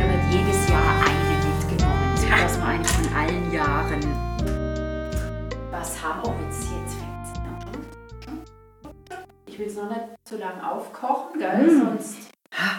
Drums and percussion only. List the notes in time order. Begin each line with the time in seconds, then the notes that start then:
0.32 closed hi-hat
0.68 kick, closed hi-hat
1.06 snare, closed hi-hat
1.42 closed hi-hat
1.79 kick, closed hi-hat
2.17 kick, closed hi-hat
2.54 closed hi-hat
2.90 kick, closed hi-hat
3.28 cross-stick, closed hi-hat
3.64 closed hi-hat
4.02 closed hi-hat
4.39 kick, closed hi-hat
4.76 closed hi-hat
5.12 kick, closed hi-hat
5.51 cross-stick, closed hi-hat
5.87 closed hi-hat
6.25 closed hi-hat
6.62 kick, closed hi-hat
6.99 closed hi-hat
7.35 kick, closed hi-hat
7.73 cross-stick, closed hi-hat
8.09 closed hi-hat
8.46 closed hi-hat
8.84 kick, closed hi-hat
9.21 closed hi-hat
9.58 kick, closed hi-hat
9.96 cross-stick, closed hi-hat
10.32 closed hi-hat
10.69 closed hi-hat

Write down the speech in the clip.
da wird jedes Jahr eine mitgenommen, sodass wir eigentlich von allen Jahren was haben. Oh, jetzt, jetzt fängt es an. Ich will es noch nicht zu lange aufkochen, gell? Sonst.